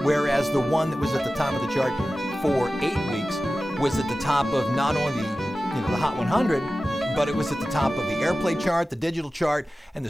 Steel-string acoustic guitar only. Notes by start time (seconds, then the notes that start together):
0.06 D3 A3 D4 F#4
0.14 A3 D4 F#4
0.31 A3 F#4
0.38 D3 A3 D4 F#4
0.53 D3 A3 D4 F#4
0.62 A3 D4 F#4
0.78 A3 D4 F#4
0.86 D3 A3 D4 F#4
1.01 A2 E3 A3 C#4 A4
1.09 A3 C#4 A4
1.26 A3 C#4 A4
1.34 E3 A3 C#4 A4
1.49 A2 E3 A3 C#4 A4
1.58 A3 C#4 A4
1.75 A3 C#4 A4
1.82 E3 A3 C#4 A4
1.98 G2 D3 G3 B3 D4 G4
2.07 G3 B3 D4 G4
2.23 G3 B3 D4
2.31 G3 B3 D4 G4
2.46 G2 D3 G3 B3 D4 G4
2.55 G3 B3 D4 G4
2.72 G3 B3 D4 G4
2.79 G3 B3 D4 G4
2.96 E2 B2 E3 G3 D4 E4
3.04 E3 G3 D4 E4
3.20 E3 G3 D4 E4
3.29 E3 G3 D4 E4
3.45 E2 B2 E3 G3 D4 E4
3.53 E3 G3 E4
3.69 E3 G3 D4 E4
3.76 E3 G3 D4 E4
3.92 A2 E3 A3 C#4 E4
4.01 A3 C#4 E4
4.18 A3 C#4 E4
4.25 E3 A3 C#4 E4
4.40 A2 E3 A3 C#4 E4
4.49 A3 C#4 E4
4.66 A3 C#4 E4
4.74 E3 A3 C#4 E4
4.89 G2 D3 G3 B3 D4 G4
4.98 G3 B3 D4 G4
5.13 G3 B3 D4 G4
5.22 G3 B3 D4 G4
5.38 G2 D3 G3 B3 D4 G4
5.46 G3 B3 D4 G4
5.63 G3 B3 D4 G4
5.71 G3 B3 D4 G4
5.87 F#3 A3 D4 F#4
5.96 A3 D4 F#4
6.12 A3 D4 F#4
6.19 F#3 A3 D4 F#4
6.35 F#3 A3 D4 F#4
6.45 A3 D4
6.60 A3 D4 F#4
6.68 F#3 A3 D4 F#4
6.83 A2 E3 A3 C#4 E4
6.91 A3 C#4 E4
7.08 A3 C#4 E4
7.16 E3 A3 C#4 E4
7.33 A2 E3 A3 C#4 E4
7.41 A3 C#4 E4
7.57 A3 C#4 E4
7.65 E3 A3 C#4 E4
7.81 D3 A3 D4 F#4
7.89 A3 F#4
8.06 A3 D4 F#4
8.14 D3 A3 D4 F#4
8.29 D3 A3 D4 F#4
8.38 A3 D4 F#4
8.54 A3 D4 F#4
8.62 D3 A3 D4 F#4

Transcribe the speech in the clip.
Whereas the one that was at the top of the chart for eight weeks was at the top of not only the you know, the Hot 100, but it was at the top of the airplay chart, the digital chart, and the